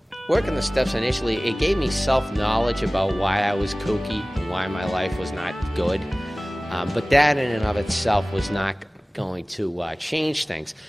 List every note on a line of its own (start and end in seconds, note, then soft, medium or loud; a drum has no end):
0.12 0.35 B4 medium
0.35 0.94 G1 medium
0.35 0.60 G2 medium
0.35 0.61 D3 medium
0.35 0.59 G3 medium
0.35 0.60 B3 medium
0.35 0.60 D4 medium
0.35 0.61 G4 medium
0.35 0.88 A4 medium
0.35 kick loud
0.35 open hi-hat soft
0.60 0.73 G3 medium
0.60 0.73 B3 medium
0.60 0.73 D4 medium
0.60 0.71 G4 medium
0.72 0.85 G3 soft
0.72 0.85 B3 soft
0.72 0.85 D4 soft
0.72 0.85 G4 medium
0.85 0.97 G2 medium
0.85 0.98 D3 medium
0.85 0.98 G3 medium
0.85 0.97 B3 medium
0.85 0.97 D4 medium
0.85 0.97 G4 medium
0.85 1.38 G4 medium
0.85 snare medium
0.85 open hi-hat medium
0.98 1.24 G3 soft
0.98 1.23 B3 soft
0.98 1.23 D4 soft
0.98 1.22 G4 soft
1.10 1.30 G1 medium
1.10 2.35 G3 medium
1.10 kick medium
1.23 1.49 G3 soft
1.23 1.49 B3 soft
1.23 1.48 D4 soft
1.23 1.48 G4 soft
1.35 1.84 B3 medium
1.35 1.61 B4 medium
1.35 open hi-hat soft
1.50 1.61 G3 soft
1.50 1.62 B3 soft
1.50 1.61 D4 soft
1.50 1.61 G4 soft
1.60 2.19 G1 medium
1.60 1.74 G3 medium
1.60 1.74 B3 medium
1.60 2.07 D5 medium
1.60 kick medium
1.64 1.74 D4 medium
1.64 1.73 G4 medium
1.75 1.86 G3 soft
1.75 1.86 B3 soft
1.75 1.86 D4 soft
1.75 1.86 G4 soft
1.86 2.11 G2 medium
1.86 2.11 D3 medium
1.86 2.10 G3 medium
1.86 2.11 B3 medium
1.86 2.11 D4 medium
1.86 2.11 G4 medium
1.86 snare loud
1.86 open hi-hat soft
2.10 2.36 G3 soft
2.10 2.36 B3 medium
2.10 2.37 D4 medium
2.10 3.36 G4 medium
2.10 2.34 E5 medium
2.15 2.38 G4 medium
2.35 2.95 G1 medium
2.35 2.61 G2 medium
2.35 2.62 D3 medium
2.35 2.58 G3 medium
2.35 2.60 B3 medium
2.35 2.61 D4 medium
2.35 2.61 G4 medium
2.35 2.60 D5 medium
2.35 kick loud
2.35 open hi-hat soft
2.59 2.72 G3 medium
2.59 2.73 B3 medium
2.59 2.74 D4 medium
2.59 2.72 G4 medium
2.59 3.07 E5 loud
2.74 2.85 G3 soft
2.74 2.85 B3 soft
2.74 2.85 D4 soft
2.74 2.86 G4 medium
2.85 2.98 G2 medium
2.85 2.98 D3 medium
2.85 2.98 G3 medium
2.85 2.98 B3 medium
2.85 2.97 D4 medium
2.85 2.97 G4 medium
2.85 snare loud
2.85 open hi-hat soft
2.98 3.23 G3 soft
2.98 3.22 B3 soft
2.98 3.22 D4 soft
2.98 3.21 G4 soft
3.09 3.31 G1 medium
3.09 4.35 G3 medium
3.09 4.13 D5 medium
3.09 kick medium
3.23 3.48 G3 soft
3.23 3.47 B3 soft
3.23 3.47 D4 soft
3.23 3.46 G4 medium
3.35 3.85 B3 medium
3.35 open hi-hat soft
3.47 3.59 G3 soft
3.47 3.59 B3 soft
3.47 3.59 D4 soft
3.47 3.60 G4 soft
3.60 4.01 G1 medium
3.60 3.73 G3 medium
3.60 3.72 B3 medium
3.60 3.71 D4 medium
3.60 3.70 G4 medium
3.60 kick medium
3.71 3.84 G3 soft
3.71 3.84 B3 medium
3.71 3.85 D4 medium
3.71 3.85 G4 medium
3.84 4.10 G2 medium
3.84 4.10 D3 medium
3.84 4.08 G3 medium
3.84 4.09 B3 medium
3.84 4.10 D4 medium
3.84 4.10 G4 medium
3.84 snare loud
3.84 open hi-hat soft
4.10 4.21 C2 medium
4.10 4.33 G3 soft
4.10 4.34 B3 soft
4.10 4.33 D4 medium
4.10 4.35 G4 medium
4.10 4.34 B4 medium
4.33 4.96 D2 medium
4.33 4.58 D3 medium
4.33 4.58 A3 medium
4.33 4.58 D4 medium
4.33 4.59 F#4 medium
4.33 4.88 A4 medium
4.33 kick loud
4.33 open hi-hat soft
4.59 4.73 D3 medium
4.59 4.71 A3 medium
4.59 4.70 D4 medium
4.59 4.69 F#4 medium
4.70 4.82 A3 soft
4.70 4.81 D4 medium
4.70 4.82 F#4 soft
4.82 4.97 D3 medium
4.82 4.97 A3 medium
4.82 4.96 D4 medium
4.82 4.95 F#4 medium
4.86 6.13 D4 medium
4.86 5.33 F#4 medium
4.86 snare loud
4.86 open hi-hat soft
4.96 5.23 A3 soft
4.96 5.22 D4 soft
4.96 5.21 F#4 soft
5.12 5.32 D2 loud
5.12 6.13 D3 medium
5.12 kick medium
5.23 5.48 A3 soft
5.23 5.46 D4 soft
5.23 5.46 F#4 soft
5.37 5.87 A3 medium
5.37 6.11 A4 medium
5.37 open hi-hat soft
5.47 5.59 A3 soft
5.47 5.60 D4 soft
5.47 5.60 F#4 medium
5.59 6.02 D2 medium
5.59 5.73 D3 medium
5.59 5.72 A3 soft
5.59 5.71 D4 medium
5.59 5.70 F#4 medium
5.59 kick medium
5.71 5.83 A3 soft
5.71 5.83 D4 soft
5.71 5.84 F#4 medium
5.84 6.09 D3 medium
5.84 6.10 A3 medium
5.84 6.10 D4 medium
5.84 6.11 F#4 medium
5.84 snare loud
5.84 open hi-hat soft
6.10 6.92 E2 medium
6.10 6.36 E2 medium
6.10 6.34 E3 medium
6.10 6.35 G3 medium
6.10 6.35 B3 medium
6.10 6.36 G4 medium
6.10 6.38 B4 medium
6.10 kick loud
6.35 6.62 E2 medium
6.35 6.61 B2 medium
6.35 6.59 E3 medium
6.35 6.59 G3 medium
6.35 6.60 B3 medium
6.35 6.61 G4 medium
6.35 7.84 E5 medium
6.35 open hi-hat soft
6.60 6.74 E3 medium
6.60 6.74 G3 medium
6.60 6.73 B3 medium
6.60 6.72 G4 medium
6.73 6.86 E3 soft
6.73 6.86 G3 medium
6.73 6.86 B3 soft
6.73 6.87 G4 medium
6.86 7.00 E2 medium
6.86 7.00 B2 medium
6.86 7.00 E3 medium
6.86 6.99 G3 medium
6.86 6.99 B3 medium
6.86 6.98 G4 medium
6.86 snare medium
6.86 open hi-hat medium
6.99 7.26 E3 soft
6.99 7.25 G3 soft
6.99 7.25 B3 medium
6.99 7.24 G4 medium
7.12 7.33 E2 medium
7.12 8.37 E3 medium
7.12 kick medium
7.25 7.49 E3 soft
7.25 7.49 G3 medium
7.25 7.48 B3 medium
7.25 7.48 G4 medium
7.37 7.86 G3 medium
7.37 open hi-hat soft
7.49 7.61 E3 soft
7.49 7.62 G3 medium
7.49 7.63 B3 medium
7.49 7.62 G4 medium
7.62 7.83 E2 medium
7.62 7.75 E3 medium
7.62 7.76 G3 medium
7.62 7.75 B3 medium
7.62 8.12 E4 medium
7.62 7.74 G4 medium
7.62 kick medium
7.75 7.88 E3 soft
7.75 7.89 G3 medium
7.75 7.89 B3 soft
7.75 7.88 G4 medium
7.88 8.11 E2 medium
7.88 8.14 E2 medium
7.88 8.13 B2 medium
7.88 8.12 E3 medium
7.88 8.14 G3 medium
7.88 8.14 B3 loud
7.88 8.14 G4 medium
7.88 snare loud
7.88 open hi-hat soft
8.13 8.36 F#2 medium
8.13 8.39 E3 medium
8.13 8.39 G3 medium
8.13 8.39 B3 medium
8.13 8.38 E4 medium
8.13 8.40 G4 medium
8.38 8.62 G1 medium
8.38 8.58 G2 medium
8.38 8.59 D3 medium
8.38 8.59 G3 medium
8.38 8.59 B3 medium
8.38 8.60 D4 medium
8.38 8.60 G4 medium
8.38 8.62 B4 medium
8.38 8.59 B4 medium
8.38 kick medium
8.38 china medium